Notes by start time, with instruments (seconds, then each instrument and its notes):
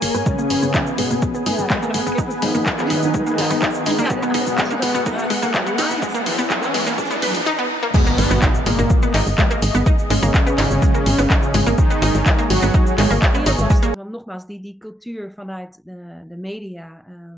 Already playing: analog polysynth A#3, analog synth pad G#4 C#5 G#5, supersaw synth A#4
0.02 analog synth bass G#1, open hi-hat, shaker
0.14 analog synth bass G#2, synth arpeggio sound B3, shaker
0.26 analog polysynth C#3, synth arpeggio sound G#3, analog synth pad B3 G#4 B4, supersaw synth C#4, kick, riser, shaker
0.39 synth arpeggio sound A#3, shaker
0.50 analog synth bass G#1, open hi-hat, shaker
0.63 analog synth bass G#1, synth arpeggio sound B3, shaker
0.74 synth arpeggio sound D#4, kick, clap, shaker
0.87 shaker
0.98 analog synth bass G#1, analog polysynth B2, synth arpeggio sound G#3, supersaw synth B3, open hi-hat, shaker
1.11 analog synth bass G#1, synth arpeggio sound A#3, shaker
1.22 kick, shaker
1.35 synth arpeggio sound B3, shaker
1.46 analog synth bass G#1, synth arpeggio sound D#4, open hi-hat, shaker
1.58 analog synth bass G#1, shaker
1.70 synth arpeggio sound G#3, kick, clap, shaker
1.83 synth arpeggio sound A#3, shaker
1.94 analog synth bass G#1, open hi-hat, shaker
2.07 analog synth bass G#1, synth arpeggio sound B3, shaker
2.18 synth arpeggio sound D#4, kick, shaker
2.31 shaker
2.42 analog synth bass G#1, analog polysynth D#3, synth arpeggio sound G#3, supersaw synth D#4, open hi-hat, shaker
2.55 analog synth bass G#1, synth arpeggio sound A#3, shaker
2.66 kick, clap, shaker
2.79 synth arpeggio sound B3, clap, shaker
2.90 analog synth bass G#1, synth arpeggio sound D#4, open hi-hat, shaker
3.03 analog synth bass G#1, shaker
3.14 synth arpeggio sound G#3, kick, shaker
3.27 synth arpeggio sound A#3, shaker
3.38 analog synth bass G#1, open hi-hat, shaker
3.51 analog synth bass G#1, synth arpeggio sound B3, open hi-hat, shaker
3.62 synth arpeggio sound D#4, kick, clap, shaker
3.75 shaker
3.86 analog synth bass G#1, synth arpeggio sound G#3, open hi-hat, shaker
3.99 analog synth bass G#1, synth arpeggio sound A#3, shaker
4.10 analog polysynth B2, supersaw synth B3, analog synth pad F#5, kick, shaker
4.22 synth arpeggio sound B3, shaker
4.34 analog synth bass G#1, synth arpeggio sound D#4, open hi-hat, shaker
4.47 analog synth bass G#1, shaker
4.58 synth arpeggio sound G#3, kick, clap, shaker
4.70 synth arpeggio sound A#3, shaker
4.82 analog synth bass G#1, analog polysynth B2, supersaw synth B3, open hi-hat, shaker
4.94 analog synth bass G#1, synth arpeggio sound B3, shaker
5.06 synth arpeggio sound D#4, kick, shaker
5.19 shaker
5.30 analog synth bass G#1, synth arpeggio sound G#3, open hi-hat, shaker
5.42 analog synth bass G#1, synth arpeggio sound A#3, shaker
5.54 kick, clap, shaker
5.67 synth arpeggio sound B3, shaker
5.78 analog synth bass G#1, synth arpeggio sound D#4, open hi-hat, shaker
5.91 analog synth bass G#1, shaker
6.02 synth arpeggio sound G#3, kick, shaker
6.14 synth arpeggio sound A#3, shaker
6.26 analog synth bass G#1, analog polysynth E2, supersaw synth E3, open hi-hat, shaker
6.39 analog synth bass G#1, synth arpeggio sound B3, shaker
6.50 synth arpeggio sound D#4, kick, clap, shaker
6.63 clap, shaker
6.74 analog synth bass G#1, synth arpeggio sound G#3, open hi-hat, shaker
6.87 analog synth bass G#1, synth arpeggio sound A#3, shaker
6.98 kick, shaker
7.11 synth arpeggio sound B3, shaker
7.22 analog synth bass G#1, synth arpeggio sound B4, open hi-hat, shaker
7.35 analog synth bass G#1, open hi-hat, shaker
7.46 synth arpeggio sound D#4
7.59 synth arpeggio sound B3
7.83 synth arpeggio sound A#3
7.94 analog polysynth B2, synth arpeggio sound G#3 G#4, analog synth pad G#3 G#4 D#5 G#5, supersaw synth B3, kick, crash, impact, shaker
8.07 synth arpeggio sound A#3 A#4, shaker
8.18 analog synth bass G#1, open hi-hat, shaker
8.31 analog synth bass G#1, synth arpeggio sound B3 B4, shaker
8.42 synth arpeggio sound D#4 D#5, kick, clap, shaker
8.55 shaker
8.66 analog synth bass G#1, analog polysynth A#2, synth arpeggio sound G#3 G#4, supersaw synth A#3, open hi-hat, shaker
8.79 analog synth bass G#1, synth arpeggio sound A#3 A#4, shaker
8.90 kick, shaker
9.02 synth arpeggio sound B3 B4, shaker
9.14 analog synth bass G#1, synth arpeggio sound D#4 D#5, clap, open hi-hat, shaker
9.27 analog synth bass G#1, shaker
9.38 synth arpeggio sound G#3 G#4, kick, clap, shaker
9.51 synth arpeggio sound A#3 A#4, shaker
9.62 analog synth bass G#1, open hi-hat, shaker
9.75 analog synth bass G#1, synth arpeggio sound B3 B4, shaker
9.86 synth arpeggio sound D#4 D#5, kick, shaker
9.99 shaker
10.10 analog synth bass G#1, analog polysynth C#3, synth arpeggio sound G#3 G#4, supersaw synth C#4, open hi-hat, shaker
10.23 analog synth bass G#1, synth arpeggio sound A#3 A#4, shaker
10.34 kick, clap, shaker
10.47 synth arpeggio sound B3 B4, shaker
10.58 analog synth bass G#1, synth arpeggio sound D#4 D#5, clap, open hi-hat, shaker
10.71 analog synth bass G#1, shaker
10.82 synth arpeggio sound G#3 G#4, kick, shaker
10.94 synth arpeggio sound A#3 A#4, shaker
11.06 analog synth bass G#1, open hi-hat, shaker
11.18 analog synth bass G#1, synth arpeggio sound B3 B4, shaker
11.30 synth arpeggio sound D#4 D#5, kick, clap, shaker
11.43 shaker
11.54 analog synth bass G#1, synth arpeggio sound G#3 G#4, open hi-hat, shaker
11.66 analog synth bass G#1, synth arpeggio sound A#3 A#4, shaker
11.78 analog polysynth D#3, supersaw synth D#4, analog synth pad C#5, kick, shaker
11.90 synth arpeggio sound B3 B4, shaker
12.02 analog synth bass G#1, synth arpeggio sound D#4 D#5, open hi-hat, shaker
12.14 analog synth bass G#1, shaker
12.26 synth arpeggio sound G#3 G#4, kick, clap, shaker
12.39 synth arpeggio sound A#3 A#4, shaker
12.50 analog synth bass G#1, analog polysynth F#3, supersaw synth F#4, open hi-hat, shaker
12.62 analog synth bass G#1, synth arpeggio sound B3 B4, shaker
12.74 synth arpeggio sound D#4 D#5, kick, shaker
12.87 shaker
12.98 analog synth bass G#1, synth arpeggio sound G#3 G#4, clap, open hi-hat, shaker
13.10 analog synth bass G#1, synth arpeggio sound A#3 A#4, shaker
13.22 kick, clap, shaker
13.35 synth arpeggio sound B3 B4, shaker
13.46 analog synth bass G#1, synth arpeggio sound D#4 D#5, open hi-hat, shaker
13.59 analog synth bass G#1, shaker
13.70 synth arpeggio sound G#3 G#4, kick, shaker
13.83 synth arpeggio sound A#3 A#4, shaker